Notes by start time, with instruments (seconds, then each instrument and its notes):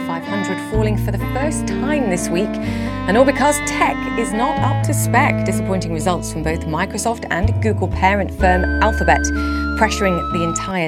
Already playing: upright bass F2, steel-string acoustic guitar G2 F3, cello C4
0.23 steel-string acoustic guitar A2, cello D4
0.73 upright bass A#1, steel-string acoustic guitar A#2
1.20 steel-string acoustic guitar D3, cello C4
1.43 cello A#3
1.69 steel-string acoustic guitar G3
2.16 cello A3, steel-string acoustic guitar F4
2.64 upright bass G1, steel-string acoustic guitar G2, cello A#3
2.87 cello C4
3.13 steel-string acoustic guitar D3
3.36 cello D4
3.62 steel-string acoustic guitar F2
3.85 cello C4
4.10 steel-string acoustic guitar G2
4.33 cello C#4
4.57 upright bass A1, steel-string acoustic guitar A2
4.82 cello A3
5.04 steel-string acoustic guitar E3
5.53 steel-string acoustic guitar A3
6.00 steel-string acoustic guitar E4
6.47 upright bass E2, steel-string acoustic guitar C#4
6.97 steel-string acoustic guitar E4
7.43 upright bass G2, steel-string acoustic guitar A#2
7.91 upright bass E2, steel-string acoustic guitar C#3
8.38 upright bass D2, steel-string acoustic guitar D2 D3 A3 D4, tin whistle G6
8.42 steel-string acoustic guitar F4
8.87 steel-string acoustic guitar D3
9.35 steel-string acoustic guitar A3, tin whistle F6
9.82 steel-string acoustic guitar F4, tin whistle D#6
9.95 tin whistle E6
10.29 upright bass A1, steel-string acoustic guitar A2